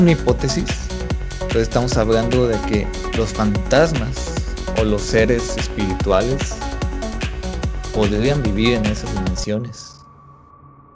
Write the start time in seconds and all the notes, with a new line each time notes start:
Already playing: F#4
0.08 A1 C#4, open hi-hat, shaker
0.18 A1, closed hi-hat, shaker
0.28 F#3, kick, closed hi-hat, ride, shaker
0.39 F#1 C#4, shaker
0.49 F#1 A3, open hi-hat, shaker
0.59 F#1, closed hi-hat, shaker
0.69 kick, clap, closed hi-hat, ride, shaker
0.80 B1
0.90 B1 F#3, open hi-hat, shaker
1.00 B1 E3, closed hi-hat, shaker
1.10 kick, closed hi-hat, ride, shaker
1.20 F#1
1.31 F#1, open hi-hat, shaker
1.41 F#1 F#3, closed hi-hat, shaker
1.51 kick, clap, closed hi-hat, ride, shaker
1.61 E1, shaker
1.71 E1 F#3, open hi-hat, shaker
1.81 E1, closed hi-hat, shaker
1.91 F#3, kick, closed hi-hat, ride, shaker
2.02 F#1, shaker
2.12 F#1 F#4, open hi-hat, shaker
2.22 F#1 F#3, closed hi-hat, shaker
2.32 E3, kick, clap, closed hi-hat, ride, shaker
2.43 A1 A3
2.53 A1 C#4, open hi-hat, shaker
2.63 A1 C#4, closed hi-hat, shaker
2.73 F#3, kick, closed hi-hat, ride, shaker
2.84 E1 F#3
2.93 E1 F#3, open hi-hat, shaker
3.04 E1 F#4, closed hi-hat, shaker
3.14 G3, kick, clap, closed hi-hat, ride, shaker
3.24 A1 F#3, shaker
3.34 A1 F#4, open hi-hat, shaker
3.45 A1, closed hi-hat, shaker
3.55 F#3, kick, closed hi-hat, ride, shaker
3.65 F#1 C#4, shaker
3.75 F#1 A3, open hi-hat, shaker
3.86 F#1, closed hi-hat, shaker
3.96 kick, clap, closed hi-hat, ride, shaker
4.06 B1
4.16 B1 F#3, open hi-hat, shaker
4.27 B1 E3, closed hi-hat, shaker
4.37 kick, closed hi-hat, ride, shaker
4.47 F#1
4.57 F#1, open hi-hat, shaker
4.67 F#1 F#3, closed hi-hat, shaker
4.78 A3, kick, clap, closed hi-hat, ride, shaker
4.88 E1, shaker
4.98 E1 F#3, open hi-hat, shaker
5.08 E1, closed hi-hat, shaker
5.18 F#3, kick, closed hi-hat, ride, shaker
5.28 F#1, shaker
5.38 F#1 F#4, open hi-hat, shaker
5.49 F#1 F#3, closed hi-hat, shaker
5.59 E3, kick, clap, closed hi-hat, ride, shaker
5.69 A1
5.80 A1 C#4, open hi-hat, shaker
5.90 A1 C#4, closed hi-hat, shaker
6.00 F#3, kick, closed hi-hat, ride, shaker
6.10 E1 F#3
6.20 E1, open hi-hat, shaker
6.31 E1 F#3, closed hi-hat, shaker
6.40 kick, clap, closed hi-hat, ride, shaker
6.51 A1 A3, shaker
6.61 A1 C#4, open hi-hat, shaker
6.71 A1, closed hi-hat, shaker
6.82 F#3, kick, closed hi-hat, ride, shaker
6.92 F#1 C#4, shaker
7.02 F#1 A3, open hi-hat, shaker
7.12 F#1, closed hi-hat, shaker
7.22 kick, clap, closed hi-hat, ride, shaker
7.33 B1
7.43 B1 F#3, open hi-hat, shaker
7.52 B1 E3, closed hi-hat, shaker
7.63 kick, closed hi-hat, ride, shaker
7.74 F#1
7.84 F#1, open hi-hat, shaker
7.94 F#1 F#3, closed hi-hat, shaker
8.04 A3, kick, clap, closed hi-hat, ride, shaker
8.14 E1, shaker
8.24 E1 F#3, open hi-hat, shaker
8.35 E1, closed hi-hat, shaker
8.45 F#3, kick, closed hi-hat, ride, shaker
8.55 F#1, shaker
8.65 F#1 F#4, open hi-hat, shaker
8.75 F#1 F#3, closed hi-hat, shaker
8.86 E3, kick, clap, closed hi-hat, ride, shaker
8.96 A1, shaker
9.06 A1 C#4, open hi-hat, shaker
9.16 A1 C#4, closed hi-hat, shaker
9.27 F#3, kick, closed hi-hat, ride, shaker
9.37 E1 F#3, shaker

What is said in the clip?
una hipótesis, pero estamos hablando de que los fantasmas o los seres espirituales podrían vivir en esas dimensiones.